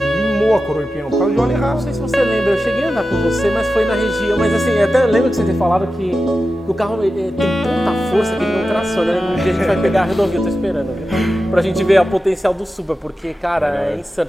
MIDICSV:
0, 0, Header, 1, 3, 480
1, 0, Start_track
1, 0, Tempo, 500000
1, 1317, Time_signature, 4, 2, 24, 8
1, 11662, End_track
2, 0, Start_track
2, 0, Title_t, "Alto saxophone"
2, 0, Program_c, 0, 65
2, 0, Note_on_c, 0, 73, 106
2, 1085, Note_off_c, 0, 73, 0
2, 2052, Note_on_c, 0, 73, 115
2, 2491, Note_off_c, 0, 73, 0
2, 2537, Note_on_c, 0, 73, 104
2, 2775, Note_on_c, 0, 71, 100
2, 2789, Note_off_c, 0, 73, 0
2, 3252, Note_on_c, 0, 73, 110
2, 3266, Note_off_c, 0, 71, 0
2, 3736, Note_on_c, 0, 71, 96
2, 3750, Note_off_c, 0, 73, 0
2, 4206, Note_off_c, 0, 71, 0
2, 4212, Note_on_c, 0, 73, 101
2, 4886, Note_off_c, 0, 73, 0
2, 7103, Note_on_c, 0, 61, 106
2, 7333, Note_on_c, 0, 59, 105
2, 7348, Note_off_c, 0, 61, 0
2, 7816, Note_on_c, 0, 57, 91
2, 7831, Note_off_c, 0, 59, 0
2, 8047, Note_off_c, 0, 57, 0
2, 8059, Note_on_c, 0, 56, 90
2, 8292, Note_on_c, 0, 57, 93
2, 8306, Note_off_c, 0, 56, 0
2, 8768, Note_on_c, 0, 54, 86
2, 8783, Note_off_c, 0, 57, 0
2, 9003, Note_off_c, 0, 54, 0
2, 9015, Note_on_c, 0, 52, 79
2, 9927, Note_off_c, 0, 52, 0
2, 11662, End_track
3, 0, Start_track
3, 0, Title_t, "FM electric piano"
3, 0, Program_c, 1, 5
3, 0, Control_c, 1, 64, 127
3, 0, Note_on_c, 1, 37, 63
3, 0, Note_on_c, 1, 49, 64
3, 0, Note_on_c, 1, 61, 75
3, 0, Note_on_c, 1, 64, 67
3, 0, Note_on_c, 1, 68, 77
3, 1071, Note_off_c, 1, 61, 0
3, 1071, Note_on_c, 1, 61, 90
3, 1075, Note_off_c, 1, 64, 0
3, 1075, Note_on_c, 1, 64, 82
3, 1081, Note_off_c, 1, 68, 0
3, 1081, Note_on_c, 1, 68, 100
3, 1241, Note_off_c, 1, 61, 0
3, 1243, Note_off_c, 1, 64, 0
3, 1246, Note_off_c, 1, 68, 0
3, 1281, Note_off_c, 1, 37, 0
3, 1281, Note_off_c, 1, 49, 0
3, 1313, Note_on_c, 1, 56, 88
3, 1315, Note_on_c, 1, 59, 83
3, 1317, Note_on_c, 1, 64, 86
3, 1320, Note_on_c, 1, 35, 82
3, 1320, Note_on_c, 1, 47, 78
3, 1322, Note_on_c, 1, 66, 78
3, 1325, Note_on_c, 1, 71, 99
3, 1330, Control_c, 1, 64, 0
3, 1502, Control_c, 1, 64, 127
3, 1959, Note_off_c, 1, 56, 0
3, 1960, Note_off_c, 1, 59, 0
3, 1961, Note_off_c, 1, 64, 0
3, 1964, Note_off_c, 1, 66, 0
3, 1965, Note_off_c, 1, 71, 0
3, 2960, Note_off_c, 1, 35, 0
3, 2960, Note_off_c, 1, 47, 0
3, 2990, Note_on_c, 1, 59, 84
3, 2995, Note_on_c, 1, 45, 63
3, 2995, Note_on_c, 1, 64, 76
3, 2997, Note_on_c, 1, 33, 67
3, 3003, Note_on_c, 1, 69, 88
3, 3008, Control_c, 1, 64, 0
3, 3195, Control_c, 1, 64, 127
3, 3766, Note_off_c, 1, 59, 0
3, 3769, Note_off_c, 1, 64, 0
3, 3773, Note_off_c, 1, 69, 0
3, 4158, Note_off_c, 1, 45, 0
3, 4159, Note_off_c, 1, 33, 0
3, 4189, Note_on_c, 1, 59, 78
3, 4192, Note_on_c, 1, 61, 67
3, 4194, Note_on_c, 1, 64, 66
3, 4196, Note_on_c, 1, 40, 63
3, 4196, Note_on_c, 1, 52, 60
3, 4199, Note_on_c, 1, 68, 70
3, 4200, Note_on_c, 1, 73, 83
3, 4208, Control_c, 1, 64, 0
3, 4352, Control_c, 1, 64, 127
3, 4779, Note_off_c, 1, 59, 0
3, 4780, Note_off_c, 1, 61, 0
3, 4781, Note_off_c, 1, 64, 0
3, 4783, Note_off_c, 1, 68, 0
3, 4784, Note_off_c, 1, 73, 0
3, 4914, Note_on_c, 1, 59, 89
3, 4919, Note_on_c, 1, 61, 83
3, 4921, Note_on_c, 1, 64, 78
3, 4922, Note_on_c, 1, 68, 85
3, 4925, Note_on_c, 1, 73, 101
3, 5083, Note_off_c, 1, 59, 0
3, 5085, Note_off_c, 1, 61, 0
3, 5086, Note_off_c, 1, 64, 0
3, 5086, Note_off_c, 1, 68, 0
3, 5088, Note_off_c, 1, 73, 0
3, 5118, Note_off_c, 1, 40, 0
3, 5118, Note_off_c, 1, 52, 0
3, 5155, Note_on_c, 1, 59, 83
3, 5158, Note_on_c, 1, 64, 74
3, 5162, Note_on_c, 1, 40, 76
3, 5162, Note_on_c, 1, 52, 75
3, 5163, Note_on_c, 1, 68, 74
3, 5166, Note_on_c, 1, 73, 90
3, 5170, Control_c, 1, 64, 0
3, 5345, Control_c, 1, 64, 127
3, 5633, Note_off_c, 1, 59, 0
3, 5635, Note_off_c, 1, 64, 0
3, 5637, Note_off_c, 1, 68, 0
3, 5639, Note_off_c, 1, 73, 0
3, 5878, Note_on_c, 1, 59, 82
3, 5880, Note_on_c, 1, 64, 77
3, 5883, Note_on_c, 1, 68, 78
3, 5887, Note_on_c, 1, 73, 88
3, 5965, Note_off_c, 1, 59, 0
3, 5966, Note_off_c, 1, 64, 0
3, 5968, Note_off_c, 1, 68, 0
3, 5969, Note_off_c, 1, 73, 0
3, 6012, Note_on_c, 1, 59, 82
3, 6017, Note_on_c, 1, 64, 79
3, 6020, Note_on_c, 1, 68, 76
3, 6025, Note_on_c, 1, 73, 93
3, 6637, Note_off_c, 1, 59, 0
3, 6640, Note_off_c, 1, 64, 0
3, 6642, Note_off_c, 1, 68, 0
3, 6644, Note_off_c, 1, 73, 0
3, 7041, Note_off_c, 1, 40, 0
3, 7041, Note_off_c, 1, 52, 0
3, 7078, Note_on_c, 1, 57, 68
3, 7082, Note_on_c, 1, 61, 63
3, 7083, Note_on_c, 1, 52, 62
3, 7084, Note_on_c, 1, 40, 61
3, 7086, Note_on_c, 1, 64, 62
3, 7088, Note_on_c, 1, 73, 76
3, 7089, Control_c, 1, 64, 0
3, 7236, Control_c, 1, 64, 127
3, 7316, Note_off_c, 1, 57, 0
3, 7318, Note_off_c, 1, 61, 0
3, 7320, Note_off_c, 1, 64, 0
3, 7321, Note_off_c, 1, 73, 0
3, 7444, Note_on_c, 1, 57, 68
3, 7447, Note_on_c, 1, 61, 69
3, 7452, Note_on_c, 1, 64, 66
3, 7454, Note_on_c, 1, 73, 80
3, 7836, Note_off_c, 1, 57, 0
3, 7837, Note_off_c, 1, 61, 0
3, 7839, Note_off_c, 1, 64, 0
3, 7841, Note_off_c, 1, 73, 0
3, 8031, Note_on_c, 1, 57, 70
3, 8034, Note_on_c, 1, 61, 59
3, 8040, Note_on_c, 1, 64, 66
3, 8042, Note_on_c, 1, 73, 78
3, 8678, Note_off_c, 1, 57, 0
3, 8679, Note_off_c, 1, 61, 0
3, 8682, Note_off_c, 1, 64, 0
3, 8684, Note_off_c, 1, 73, 0
3, 8962, Note_off_c, 1, 40, 0
3, 8962, Note_off_c, 1, 52, 0
3, 8986, Note_on_c, 1, 57, 71
3, 8991, Note_on_c, 1, 61, 62
3, 8993, Note_on_c, 1, 40, 62
3, 8994, Note_on_c, 1, 52, 62
3, 8996, Note_on_c, 1, 64, 60
3, 9001, Note_on_c, 1, 73, 76
3, 9230, Note_off_c, 1, 57, 0
3, 9233, Note_off_c, 1, 61, 0
3, 9235, Note_off_c, 1, 64, 0
3, 9238, Note_off_c, 1, 73, 0
3, 9365, Note_on_c, 1, 57, 75
3, 9369, Note_on_c, 1, 61, 65
3, 9373, Note_on_c, 1, 64, 63
3, 9377, Note_on_c, 1, 73, 80
3, 9756, Note_off_c, 1, 57, 0
3, 9758, Note_off_c, 1, 61, 0
3, 9760, Note_off_c, 1, 64, 0
3, 9762, Note_off_c, 1, 73, 0
3, 9953, Note_on_c, 1, 57, 80
3, 9956, Note_on_c, 1, 61, 73
3, 9961, Note_on_c, 1, 64, 72
3, 9964, Note_on_c, 1, 71, 84
3, 10599, Note_off_c, 1, 57, 0
3, 10601, Note_off_c, 1, 61, 0
3, 10603, Note_off_c, 1, 64, 0
3, 10605, Note_off_c, 1, 71, 0
3, 10637, Note_off_c, 1, 40, 0
3, 10637, Note_off_c, 1, 52, 0
3, 10671, Note_on_c, 1, 56, 72
3, 10675, Note_on_c, 1, 52, 70
3, 10677, Note_on_c, 1, 64, 78
3, 10679, Note_on_c, 1, 40, 75
3, 10679, Note_on_c, 1, 66, 80
3, 10682, Note_on_c, 1, 73, 100
3, 10687, Control_c, 1, 64, 0
3, 10728, Note_on_c, 1, 57, 90
3, 10738, Note_off_c, 1, 56, 0
3, 10847, Control_c, 1, 64, 127
3, 11157, Note_off_c, 1, 64, 0
3, 11158, Note_off_c, 1, 66, 0
3, 11160, Note_off_c, 1, 73, 0
3, 11183, Note_off_c, 1, 57, 0
3, 11283, Note_on_c, 1, 57, 85
3, 11288, Note_on_c, 1, 64, 81
3, 11288, Note_on_c, 1, 66, 81
3, 11294, Note_on_c, 1, 73, 100
3, 11662, Note_off_c, 1, 40, 0
3, 11662, Note_off_c, 1, 52, 0
3, 11662, Note_off_c, 1, 57, 0
3, 11662, Note_off_c, 1, 64, 0
3, 11662, Note_off_c, 1, 66, 0
3, 11662, Note_off_c, 1, 73, 0
3, 11662, End_track
0, 0, End_of_file